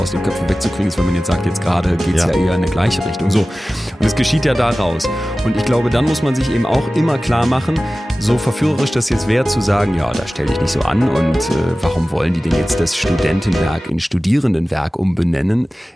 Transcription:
Already playing: F#1 C#3 F#3 G#3 C5
0.15 F#3 A#3 C#4 G#4, closed hi-hat
0.30 C#5, snare, closed hi-hat
0.49 C#2, kick, snare, closed hi-hat
0.63 F#3 A#3 C#4 G#4, snare, closed hi-hat
0.82 C#4 F4, closed hi-hat
0.97 G#1 C5, kick, open hi-hat
1.16 muted fingered electric bass stroke, closed hi-hat
1.31 G#2 F#3 A#3 C#4 G#4, kick, closed hi-hat
1.50 closed hi-hat
1.65 closed hi-hat
1.84 D#2, kick, closed hi-hat
1.99 G#4, snare, closed hi-hat
2.18 closed hi-hat
2.33 G#1 F#3 A#3 C#4 D#4 A#4, kick, closed hi-hat
2.52 closed hi-hat
2.66 F#1 C#4 F4, kick, closed hi-hat
2.85 F#3 A#3 C#4 G#4, closed hi-hat
3.00 F5, snare, closed hi-hat
3.20 F2, closed hi-hat
3.35 F#3 A#3 C#4 F4, snare, closed hi-hat
3.54 C#4 G#4, muted fingered electric bass stroke, closed hi-hat
3.69 A1, kick, open hi-hat
3.88 closed hi-hat
4.02 A#1 G#3 A#3 C4 D#4 G4 D#5, kick, closed hi-hat
4.23 snare, closed hi-hat
4.37 closed hi-hat
4.55 G#1 D5, closed hi-hat
4.71 snare, closed hi-hat
4.90 closed hi-hat
5.04 A#1 G#3 C4 D#4 F4 C5, kick, closed hi-hat
5.23 closed hi-hat
5.37 G#1 D#4 D#5, kick, closed hi-hat
5.41 A#4
5.56 G#3 C4 D#4 G#4, closed hi-hat
5.73 closed hi-hat
5.91 D#2, kick, closed hi-hat
6.05 G#3 C4 D#4 G4 D#5, snare, closed hi-hat
6.24 D#4 G4, closed hi-hat
6.41 A#1 C5, kick, open hi-hat
6.60 closed hi-hat
6.72 A#2 G#3 C4 D#4 G4 A#4, kick, closed hi-hat
6.94 closed hi-hat
7.09 closed hi-hat
7.27 F2, kick, closed hi-hat
7.42 snare, closed hi-hat
7.61 closed hi-hat
7.76 A#1 G#3 C4 D#4 G#4, kick, closed hi-hat
7.94 snare, closed hi-hat
8.10 G#1 D#4 G4, kick, closed hi-hat
8.27 G#3 C4 D#4 A#4, closed hi-hat
8.45 closed hi-hat
8.62 G2, snare, closed hi-hat
8.78 G#3 C4 D#4 G4, snare, closed hi-hat
8.96 D#4 A#4, muted fingered electric bass stroke, closed hi-hat
9.12 F#1 F#3 B3 D#4 E4 G#4, kick, snare, open hi-hat
9.31 closed hi-hat
9.45 F#1 G#4, closed hi-hat
9.65 snare, closed hi-hat
9.79 G#4, closed hi-hat
9.97 E1, closed hi-hat
10.14 snare, closed hi-hat
10.33 closed hi-hat
10.47 F#1 B3 D#4 E4 G#4 B4, kick, closed hi-hat
10.67 snare, closed hi-hat
10.81 E1 E4 G#4, kick, closed hi-hat
11.00 B3 D#4 E4 G#4, closed hi-hat
11.15 C#5, closed hi-hat
11.34 B1 A#4, kick, closed hi-hat
11.50 B3 D#4 E4 G#4, snare, closed hi-hat
11.68 E4 F#4, closed hi-hat
11.83 F#1 B4, kick, open hi-hat
12.02 muted fingered electric bass stroke, closed hi-hat
12.19 G3 D#4 F4 A#4 B4
12.51 G1 D#4 F4 G4 B4 D#5, kick, snare
12.69 G1 D#4 F4 G4 B4 D#5, kick, snare
13.03 G1 D#4 F4 G4 B4 D#5, kick, snare
13.19 G1 D#4 F4 G4 B4 D#5, kick, snare
13.52 G1 D#4 F4 G4 B4 D#5, kick, snare

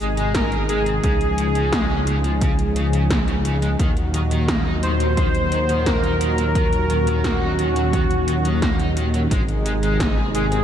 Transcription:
Already playing: G#1 C3 D#3 G#3 D#4 G#4
0.00 G#3, closed hi-hat
0.17 G#3, closed hi-hat
0.35 D#4 A#4, kick, snare, closed hi-hat
0.52 G#4, closed hi-hat
0.69 G#3 G#4, closed hi-hat
0.86 C4, closed hi-hat
1.04 C#2 C#3 F3 G#4, kick, closed hi-hat
1.21 closed hi-hat
1.38 C#3, closed hi-hat
1.55 C#3, closed hi-hat
1.73 G#3, kick, snare, closed hi-hat
1.90 C#4
2.07 C#3, closed hi-hat
2.24 F3, closed hi-hat
2.41 C#3, kick, closed hi-hat
2.59 closed hi-hat
2.76 C#3, closed hi-hat
2.93 C#3, closed hi-hat
3.10 C#3, kick, snare, closed hi-hat
3.28 C#3, closed hi-hat
3.45 C#3, closed hi-hat
3.62 G#3, closed hi-hat
3.79 D#2 A#2 D#3 F#3 D#4 F#4, kick, closed hi-hat
3.97 closed hi-hat
4.14 D#3, closed hi-hat
4.31 D#3, closed hi-hat
4.48 A#3, kick, snare, closed hi-hat
4.66 D#4
4.83 D#3 C5, closed hi-hat
5.00 F#3, closed hi-hat
5.17 D#3, kick, closed hi-hat
5.35 closed hi-hat
5.52 D#3, closed hi-hat
5.69 D#3, closed hi-hat
5.86 A#3 A#4, kick, snare, closed hi-hat
6.04 D#4, closed hi-hat
6.21 D#3, closed hi-hat
6.38 F#3, closed hi-hat
6.55 D#3 C#4 A#4, kick, closed hi-hat
6.73 closed hi-hat
6.90 D#3, closed hi-hat
7.07 D#3, closed hi-hat
7.24 A#3 F#4, kick, snare, closed hi-hat
7.42 D#4
7.59 D#3, closed hi-hat
7.76 F#3, closed hi-hat
7.93 D#3, kick, closed hi-hat
8.11 closed hi-hat
8.28 D#3, closed hi-hat
8.45 D#3, closed hi-hat
8.62 A#3, kick, snare, closed hi-hat
8.79 D#4, closed hi-hat
8.97 D#3, closed hi-hat
9.14 F#3, closed hi-hat
9.31 G#1 C3 G#3 D#4 G#4, kick, closed hi-hat
9.48 closed hi-hat
9.66 G#3, closed hi-hat
9.83 G#3, closed hi-hat
10.00 D#4, kick, snare, closed hi-hat
10.17 G#4
10.35 G#3 G#4, closed hi-hat
10.52 C4, closed hi-hat

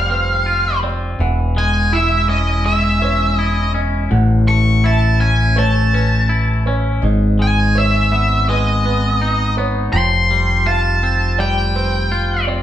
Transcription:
Already playing: F1 F3 G3 F4 D5 F5
0.10 C4 C5
0.46 F4
0.83 C4 D5
1.19 E1 E3 F#5
1.57 G#3 G#5
1.92 E4 E5
2.29 C#4 D#5
2.66 G#3 E5 D#6
3.02 C#4 C#5
3.36 E4 D#5
3.74 C#4 D#5
4.11 A1 A2 F#5
4.48 A3 C#6
4.84 E4 E5 A5
5.20 C#4 G#5
5.56 A3 C#5 A5
5.93 C#4 B4
6.29 E4
6.66 C#4 C#5
7.02 G#1 G#2 D#5
7.39 G#3 G#5
7.75 C#5 E5
8.12 B3
8.48 G#3 B4 D#5
8.84 B3 B4
9.22 D#4
9.57 B3 C#5
9.93 F1 F3 G5 C6
10.31 G3
10.66 F4 F5 A5
11.03 C4
11.39 G3 D5 G5
11.76 C4 C5
12.12 F4
12.47 C4 D5

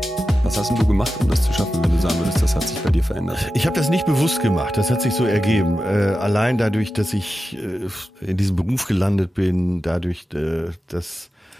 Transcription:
Already playing: E3 F#4 D#5 G#5
0.02 closed hi-hat, open hi-hat, shaker
0.17 low conga, shaker
0.29 kick, snare, closed hi-hat, shaker
0.44 high conga
0.54 closed hi-hat, open hi-hat, shaker
0.70 high conga, shaker
0.80 E5, kick, closed hi-hat, shaker
1.06 snare, closed hi-hat, open hi-hat, shaker
1.21 kick, high conga, shaker
1.32 kick, snare, closed hi-hat, shaker
1.47 snare
1.57 closed hi-hat, open hi-hat, high conga, low conga, shaker
1.73 shaker
1.84 kick, shaker
1.99 low conga
2.09 snare, closed hi-hat, open hi-hat, high conga, shaker
2.25 snare, low conga, shaker
2.35 kick, snare, closed hi-hat, shaker
2.50 closed hi-hat
2.60 snare, closed hi-hat, open hi-hat, high conga, shaker
2.76 snare, closed hi-hat, shaker
2.87 B3 A4 C#5 G#5, kick

